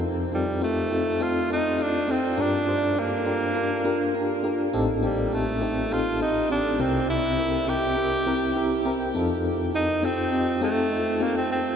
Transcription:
<<
  \new Staff \with { instrumentName = "FM electric piano" } { \time 4/4 \key f \mixolydian \tempo 4 = 102 << { r1 | r1 | r1 | r2 r8 e''8 g''16 g''8. |
r1 | } \\ { <c' ees' f' a'>8 <c' ees' f' a'>8 <c' ees' f' g'>8 <c' ees' f' a'>8 <c' ees' f' a'>8 <c' ees' f' a'>8 <c' ees' f' a'>8 <c' ees' f' a'>8 | <d' f' g' bes'>8 <d' f' g' c''>8 <d' f' g' a'>8 <d' f' g' bes'>8 <d' f' g' bes'>8 <d' f' g' bes'>8 <d' f' g' bes'>8 <d' f' g' bes'>8 | <c' ees' g' a'>8 <c' ees' g' a'>8 <c' ees' g' a'>8 <c' ees' g' a'>8 <c' ees' g' a'>8 <c' ees' g' a'>8 <c' ees' g' a'>8 <c' e' g' bes'>8~ | <c' e' g' bes'>8 <c' e' g' bes'>8 <c' e' g' bes'>8 <c' e' g' bes'>8 <c' e' g' bes'>8 <c' e' g' bes'>8 <c' e' g' bes'>8 <c' ees' f' a'>8~ |
<c' ees' f' a'>8 <c' ees' f' a'>8 <c' ees' f' a'>8 <c' ees' f' g'>8 <c' ees' f' a'>8 <c' ees' f' a'>8 <c' ees' f' a'>8 <c' ees' f' c''>8 | } >> }
  \new Staff \with { instrumentName = "FM electric piano" } { \clef bass \time 4/4 \key f \mixolydian f,2.~ f,8 r8 | g,1 | <a,, a,>2.~ <a,, a,>8 <c, c>8~ | <c, c>2.~ <c, c>8 f,8~ |
f,2.~ f,8 r8 | }
  \new Staff \with { instrumentName = "Tenor saxophone" } { \time 4/4 \key f \mixolydian r8 g8 a4 f'8 ees'8 d'8 c'8 | d'4 bes2~ bes8 r8 | r8 g8 a4 f'8 ees'8 d'8 c'8 | e'4 g'2~ g'8 r8 |
r8 ees'8 c'4 a4 bes16 c'16 c'8 | }
>>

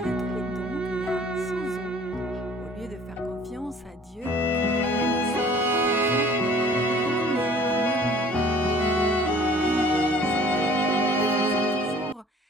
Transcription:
<<
  \new Staff \with { instrumentName = "Violin" } { \time 4/4 \key e \major \tempo 4 = 60 r4 fis''4 r4 fis''4 | e''8 gis''8 fis''8 e''4. gis''4 | fis''4 fis''4 dis''2 | }
  \new Staff \with { instrumentName = "Violin" } { \time 4/4 \key e \major r4 e''4 r4 dis''4 | b'4 cis''2 b'8 cis''8 | dis''8 e''8 fis''2 dis''4 | }
  \new Staff \with { instrumentName = "Cello" } { \time 4/4 \key e \major fis2. r4 | b4 gis'4 fis'4 e'4 | fis'4 dis'4 bis2 | }
  \new Staff \with { instrumentName = "Grand piano" } { \clef bass \time 4/4 \key e \major <b,, b,>4 <fis fis' e''>4 <b,, b,>4 <fis fis' dis''>4 | \tuplet 3/2 { e,8 gis8 e'8 b'8 e'8 b,8 gis8 b,8 e'8 b'8 e'8 b,8 } | \tuplet 3/2 { dis,8 gis8 fis'8 gis'8 fis'8 dis8 gis8 dis8 fis'8 gis'8 fis'8 dis8 } | }
  \new Staff \with { instrumentName = "Viola" } { \clef bass \time 4/4 \key e \major fis'2. r4 | gis4 b4 b2 | gis4 fis4 fis8 gis4. | }
>>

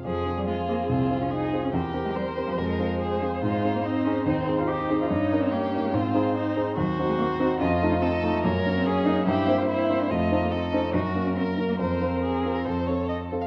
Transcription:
<<
  \new Staff \with { instrumentName = "Violin" } { \time 4/4 \key f \minor \tempo 4 = 143 aes'1 | bes'2 c''2~ | c''1 | des''2 c''2 |
\key f \phrygian c''2 ees''4 ees''4 | des''4 des''4 c''4 c''4 | ees''4 ees''4 bes'2 | bes'2 a'4. r8 | }
  \new Staff \with { instrumentName = "Violin" } { \time 4/4 \key f \minor aes'4 f'4 f'4 aes'4 | g'4 c''4 bes'4 aes'4 | f'4 ees'4 c'4 ees'4~ | ees'4 g'4 f'4 ees'4 |
\key f \phrygian ges'2 f'4 a'4 | bes'4 aes'4 g'4 e'4 | f'4 a'4 ges'4 bes'4 | c''4 aes'8. bes'16 c''8 des''8 ees''8. f''16 | }
  \new Staff \with { instrumentName = "Grand piano" } { \time 4/4 \key f \minor f,8 <c' f' aes'>4 <c' f' aes'>8 c,8 <c' f' aes'>4 <c' f' aes'>8 | e,8 <c' g' bes'>4 <c' g' bes'>8 f,8 <c' f' aes'>4 <c' f' aes'>8 | aes,8 <c' ees' aes'>4 <c' ees' aes'>8 ees,8 <c' ees' aes'>4 <c' ees' aes'>8 | g,8 <des' ees' bes'>4 <des' ees' bes'>8 aes,8 <c' ees' aes'>4 <c' ees' aes'>8 |
\key f \phrygian ees,8 <c' ees' ges'>4 <c' ees' ges'>8 f,8 <a ees' f'>4 <a ees' f'>8 | ges,8 <bes des' bes'>4 <bes des' bes'>8 g,8 <bes c' c''>4 <bes c' c''>8 | f,8 <a ees' c''>4 <a ees' c''>8 ges,8 <bes des' bes'>4 <bes des' bes'>8 | f,8 <c' f' bes'>4 <c' f' bes'>8 f,8 <c' f' a'>4 <c' f' a'>8 | }
  \new Staff \with { instrumentName = "Cello" } { \time 4/4 \key f \minor f8. g16 aes8 bes8 c'8. des'16 ees'8. des'16 | c'8. aes16 g8. f16 aes4. r8 | aes8. bes16 c'8 des'8 ees'8. f'16 g'8. f'16 | ees'8. c'16 bes8. aes16 c'4. r8 |
\key f \phrygian ges8. aes16 bes8 c'8 des'8. ees'16 c'8. a16 | bes8. c'16 des'8 ees'8 e'8. f'16 e'8. d'16 | a8. bes16 c'8 des'8 ees'8. des'16 c'8. bes16 | c'2.~ c'8 r8 | }
>>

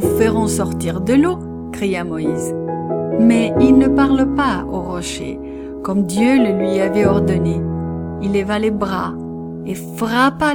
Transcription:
<<
  \new Staff \with { instrumentName = "Grand piano" } { \time 4/4 \key e \major \tempo 4 = 68 << { r2. <b' gis''>16 <gis' e''>16 <e' cis''>16 <dis' b'>16~ | <dis' b'>16 r2 r8. <b' gis''>16 <gis' e''>16 <e' cis''>16 <dis' b'>16~ | <dis' b'>16 r2. r8. | } \\ { <b e' fis' gis'>2~ <b e' fis' gis'>8 <b e' fis' b'>4. | <b cis' e' gis'>1 | <b e' fis' gis'>1 | } >> }
  \new Staff \with { instrumentName = "Grand piano" } { \clef bass \time 4/4 \key e \major <e, e>1 | <cis, cis>1 | <e, e>1 | }
>>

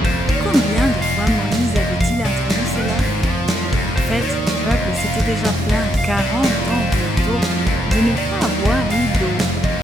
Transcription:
<<
  \new Staff \with { instrumentName = "Lead electric guitar" } { \time 4/4 \key c \dorian \tempo 4 = 122 c''8 d''4 ees''8 f''4. ees''8 | f''8 d''4 c''4. r4 | c''8 d''4 ees''8 f''4. ees''8 | f''8 d''4 c''4. r4 |
c''8 d''4 ees''8 f''4. ees''8 | }
  \new Staff \with { instrumentName = "Distorted electric guitar" } { \clef bass \time 4/4 \key c \dorian f,8 ees4 f,4 aes,8 f,8 f,8 | f,8 c8 f,4 aes,8 f4 f,8 | f,8 ees4 f,4 aes,8 f,8 f,8 | f,8 c8 f,4 aes,8 f4 f,8 |
f,8 ees4 f,4 aes,8 f,8 f,8 | }
  \new Staff \with { instrumentName = "Overdriven electric guitar" } { \clef bass \time 4/4 \key c \dorian f,8 ees4 f,4 aes,8 f,8 f,8 | f,8 c8 f,4 aes,8 f4 f,8 | f,8 ees4 f,4 aes,8 f,8 f,8 | f,8 c8 f,4 aes,8 f4 f,8 |
f,8 ees4 f,4 aes,8 f,8 f,8 | }
  \new Staff \with { instrumentName = "Picked electric bass" } { \clef bass \time 4/4 \key c \dorian f,,8 ees,4 f,,4 aes,,8 f,,8 f,,8 | f,,8 c,8 f,,4 aes,,8 f,4 f,,8 | f,,8 ees,4 f,,4 aes,,8 f,,8 f,,8 | f,,8 c,8 f,,4 aes,,8 f,4 f,,8 |
f,,8 ees,4 f,,4 aes,,8 f,,8 f,,8 | }
  \new DrumStaff \with { instrumentName = "Drums" } \drummode { \time 4/4 <hho bd>8 <hho bd>8 <hho sn>8 <hho bd>8 hho8 <hho bd>8 <hho sn>8 <hho bd>8 | <hho bd>8 hho8 <hho sn>8 hho16 sn16 <hho bd>8 <hho bd>8 <hho sn>8 <hho bd>8 | <hho bd>8 hho8 <hho sn>8 <hho bd>8 hho8 <hho bd>8 <hho sn>8 <hho bd>8 | <hho bd>8 hho8 <hho sn>8 hho8 <hho bd>8 <hho bd>8 <hho sn>8 <hho bd>8 |
<hho bd>8 hho8 <hho sn>8 <hho bd>8 hho8 <hho bd>8 <hho sn>8 <hho bd>8 | }
>>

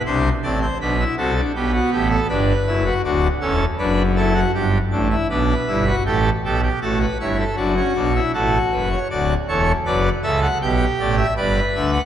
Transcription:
<<
  \new Staff \with { instrumentName = "Pipe organ" } { \time 4/4 \key d \mixolydian \tempo 4 = 80 << { c''8 d''16 c''16 b'8 a'8 g'16 fis'16 g'16 a'16 b'4 | fis'8 a'8 b'8 a'8 g'4 b'4 | a'8 g'8 a'16 b'16 cis''16 a'16 fis'4 a'8 b'16 cis''16 | \key d \major d''8 cis''8 d''8 e''16 fis''16 g''8 d''16 e''16 d''8 e''16 fis''16 | } \\ { d'8 c'8 d'16 e'16 fis'16 d'16 b4 d'8 e'16 fis'16 | d'8 cis'8 d'8 e'16 fis'16 r8 d'16 e'16 d'8 e'16 fis'16 | g'8 a'16 g'16 fis'8 e'8 d'16 cis'16 d'16 e'16 fis'4 | fis'8 a'8 b'8 a'8 g'4 b'4 | } >> }
  \new Staff \with { instrumentName = "Pipe organ" } { \clef bass \time 4/4 \key d \mixolydian <c, c>8 <a,, a,>8 <b,, b,>8 <c, c>8 <b,, b,>8 <a,, a,>8 <g,, g,>8 <fis,, fis,>8 | <d,, d,>8 <e,, e,>8 <fis,, fis,>4 <g,, g,>8 <a,, a,>8 <b,, b,>8 <g,, g,>8 | <a,, a,>8 <b,, b,>8 <a,, a,>8 <g,, g,>8 <fis,, fis,>8 <b,, b,>8 <a,, a,>8 <fis,, fis,>8 | \key d \major <d,, d,>8 <e,, e,>8 <fis,, fis,>8 <cis, cis>8 <b,, b,>8 <a,, a,>8 <g,, g,>8 <d, d>8 | }
>>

